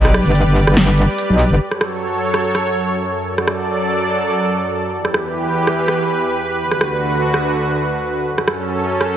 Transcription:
0.00 0.24 B1 loud
0.00 1.56 G3 medium
0.00 1.56 G4 medium
0.00 1.56 B4 medium
0.00 1.56 D5 medium
0.05 cross-stick medium
0.14 cross-stick medium
0.14 closed hi-hat medium
0.26 0.45 G1 loud
0.26 closed hi-hat soft
0.35 closed hi-hat medium
0.46 0.65 G1 medium
0.56 open hi-hat medium
0.67 1.07 G1 loud
0.67 cross-stick medium
0.77 snare loud
0.77 closed hi-hat medium
0.98 closed hi-hat medium
1.18 closed hi-hat medium
1.30 1.49 B1 loud
1.39 open hi-hat loud
1.51 1.59 G1 loud
1.60 4.90 F#2 medium
1.60 3.25 F#3 medium
1.60 3.25 A4 medium
1.60 3.25 C#5 medium
1.71 cross-stick soft
1.81 cross-stick medium
2.34 cross-stick medium
2.55 cross-stick soft
3.27 4.92 F#3 medium
3.27 4.92 A4 medium
3.27 4.92 D5 medium
3.38 cross-stick soft
3.48 cross-stick medium
4.93 6.58 E2 medium
4.93 6.58 E3 medium
4.93 6.58 G4 medium
4.93 8.23 B4 medium
5.05 cross-stick soft
5.14 cross-stick medium
5.67 cross-stick soft
5.88 cross-stick soft
6.60 8.25 D2 medium
6.60 8.25 D3 medium
6.60 8.25 F#4 medium
6.71 cross-stick soft
6.81 cross-stick medium
7.34 cross-stick soft
8.27 9.16 F#2 medium
8.27 9.16 F#3 medium
8.27 9.16 C#4 medium
8.27 9.16 A4 medium
8.38 cross-stick soft
8.48 cross-stick medium
9.01 cross-stick soft

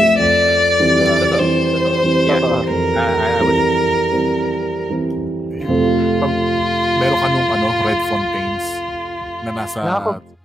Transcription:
0.00 0.23 F3 soft
0.00 0.23 A3 soft
0.00 0.23 C4 soft
0.00 0.18 E5 medium
0.19 0.77 F2 soft
0.19 1.40 D5 medium
0.80 1.36 E3 soft
0.80 1.36 G3 soft
0.80 1.36 C4 soft
1.39 1.99 E3 soft
1.39 1.99 G3 soft
1.39 1.99 C4 soft
1.39 2.68 C5 medium
2.03 2.65 E3 soft
2.03 2.65 G3 soft
2.03 2.65 C4 soft
2.67 3.37 F2 soft
2.67 4.89 A#4 medium
3.40 4.08 E3 soft
3.40 4.08 G3 soft
3.40 4.08 C4 soft
4.12 4.86 E3 soft
4.12 4.86 G3 soft
4.12 4.87 C4 soft
4.90 5.64 E3 soft
4.90 5.65 G3 soft
4.90 5.65 C4 soft
5.66 9.71 F2 soft
5.66 9.71 C3 soft
5.66 9.71 A3 soft
5.66 9.72 C4 soft
5.66 9.69 F4 soft
5.66 9.72 F4 soft
5.66 9.72 A4 soft

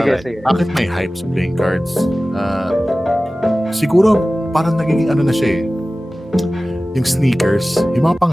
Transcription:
0.00 0.46 A2 soft
0.00 0.52 E3 soft
0.00 0.46 A3 soft
0.00 0.46 C4 soft
0.00 0.11 A4 medium
0.49 3.40 F2 soft
0.49 1.57 F4 medium
0.49 1.59 A4 medium
1.24 2.41 C3 soft
1.59 1.94 A4 medium
1.59 1.95 C5 medium
1.96 3.40 F3 soft
1.96 3.40 A3 soft
1.96 3.40 C4 soft
1.96 2.67 A4 soft
1.96 2.70 C5 medium
2.70 2.88 A#4 medium
2.70 2.88 D5 medium
2.88 3.06 C5 medium
2.88 3.06 E5 medium
3.06 3.41 D5 medium
3.06 3.43 F5 medium
3.43 6.30 A2 medium
3.43 4.12 C5 medium
3.43 4.16 E5 medium
4.14 4.89 E3 soft
4.14 4.85 A4 medium
4.14 4.88 C5 medium
4.89 6.31 E3 soft
4.89 6.31 A3 soft
4.89 6.31 C4 soft
4.89 6.31 E4 medium
4.89 6.31 A4 medium
6.33 8.18 F2 medium
6.33 7.36 F4 medium
6.33 7.40 A4 medium
7.05 8.18 C3 soft
7.41 7.74 A4 medium
7.41 7.75 C5 medium
7.77 8.18 F3 soft
7.77 8.18 A3 soft
7.77 8.18 C4 soft
7.77 8.18 A4 medium
7.77 8.18 C5 medium

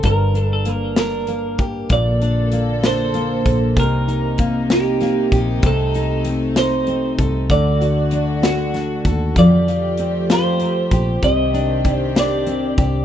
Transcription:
0.00 1.59 G1 loud
0.00 1.90 G2 medium
0.00 1.68 D3 medium
0.00 0.10 C4 medium
0.00 0.34 D4 medium
0.00 0.10 A4 medium
0.00 kick medium
0.00 closed hi-hat medium
0.06 0.41 A#4 loud
0.35 0.96 D4 medium
0.35 closed hi-hat medium
0.41 0.53 A4 loud
0.53 0.69 A4 medium
0.65 1.28 A#3 medium
0.65 0.98 A#4 medium
0.65 closed hi-hat medium
0.96 1.96 D4 medium
0.96 1.64 A#4 medium
0.96 snare loud
0.96 closed hi-hat medium
1.27 2.52 A#3 medium
1.27 closed hi-hat soft
1.58 1.88 A1 medium
1.58 1.97 G4 medium
1.58 kick medium
1.58 closed hi-hat medium
1.89 3.42 A#1 loud
1.89 3.77 A#2 medium
1.89 3.75 D3 medium
1.89 5.60 A#3 medium
1.89 3.75 A4 medium
1.89 2.86 D5 loud
1.89 kick medium
1.89 closed hi-hat medium
2.22 2.82 D4 medium
2.22 closed hi-hat medium
2.52 3.14 A#3 medium
2.52 closed hi-hat medium
2.84 3.83 D4 medium
2.84 3.79 C5 medium
2.84 snare loud
2.84 closed hi-hat medium
3.14 3.83 A#3 medium
3.14 closed hi-hat medium
3.46 3.77 A#1 medium
3.46 3.83 A4 medium
3.46 kick medium
3.46 closed hi-hat medium
3.77 5.28 C2 loud
3.77 5.62 C3 medium
3.77 7.47 C3 medium
3.77 7.47 D#4 medium
3.77 4.74 A#4 medium
3.77 kick loud
3.77 closed hi-hat medium
4.08 4.70 D#4 medium
4.08 closed hi-hat medium
4.38 5.00 A#3 medium
4.38 kick medium
4.38 closed hi-hat medium
4.70 5.70 D#4 medium
4.70 5.37 G4 medium
4.70 snare loud
4.70 closed hi-hat medium
5.01 5.70 A#3 medium
5.01 snare soft
5.01 closed hi-hat soft
5.32 5.61 A#1 medium
5.32 5.70 G4 medium
5.32 kick medium
5.32 closed hi-hat medium
5.63 7.15 C2 loud
5.63 7.49 C3 medium
5.63 7.48 A3 medium
5.63 6.23 A4 medium
5.63 kick loud
5.63 closed hi-hat medium
5.94 6.56 D#4 medium
5.94 closed hi-hat soft
6.25 6.87 C4 medium
6.25 closed hi-hat medium
6.56 7.56 D#4 medium
6.56 7.15 C5 loud
6.56 snare loud
6.56 closed hi-hat medium
6.87 7.56 C4 medium
6.87 closed hi-hat soft
7.18 7.48 C2 medium
7.18 9.06 A4 medium
7.18 kick medium
7.18 closed hi-hat medium
7.50 9.01 D2 loud
7.50 9.34 D3 medium
7.50 9.36 D3 medium
7.50 9.34 A3 medium
7.50 9.34 F#4 medium
7.50 8.47 D5 loud
7.50 kick medium
7.50 closed hi-hat medium
7.81 8.41 F#4 medium
7.81 closed hi-hat medium
8.11 8.73 D4 medium
8.11 closed hi-hat medium
8.42 9.42 F#4 medium
8.42 9.10 F#4 medium
8.42 snare loud
8.42 closed hi-hat medium
8.74 9.42 D4 medium
8.74 snare soft
8.74 closed hi-hat medium
9.05 9.36 D#2 medium
9.05 9.43 A4 medium
9.05 kick medium
9.05 closed hi-hat medium
9.36 10.87 F2 medium
9.36 11.23 F3 medium
9.36 11.21 F3 medium
9.36 11.21 A3 medium
9.36 11.21 G4 medium
9.36 10.27 D5 loud
9.36 kick medium
9.36 closed hi-hat medium
9.68 10.29 F4 medium
9.68 closed hi-hat soft
9.98 10.61 C4 medium
9.98 closed hi-hat medium
10.30 11.29 F4 medium
10.30 11.24 C5 medium
10.30 snare loud
10.30 closed hi-hat medium
10.60 11.29 C4 medium
10.60 closed hi-hat medium
10.91 11.21 A#1 medium
10.91 12.78 G4 medium
10.91 kick medium
10.91 closed hi-hat medium
11.22 12.74 C2 loud
11.22 13.04 C3 medium
11.22 13.04 D#3 medium
11.22 13.04 C4 medium
11.22 13.04 G4 medium
11.22 11.88 D#5 loud
11.22 kick medium
11.22 closed hi-hat medium
11.54 12.15 D4 medium
11.54 closed hi-hat medium
11.85 12.45 C4 medium
11.85 12.19 D5 loud
11.85 kick medium
11.85 closed hi-hat medium
12.15 13.04 D4 medium
12.15 13.04 D5 medium
12.15 snare loud
12.15 closed hi-hat medium
12.47 13.04 C4 medium
12.47 closed hi-hat soft
12.78 13.04 C2 medium
12.78 13.04 G4 medium
12.78 kick medium
12.78 closed hi-hat medium

